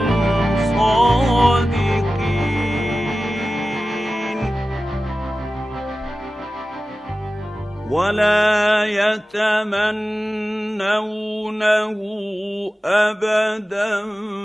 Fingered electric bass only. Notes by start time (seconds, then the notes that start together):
0.09 A1
1.09 A#1
1.42 F1
1.76 G1
2.25 G1
4.42 C2
4.92 C2
7.09 G1
7.59 G1
9.75 G1
10.25 G1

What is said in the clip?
صادقين. ولا يتمنونه ابدا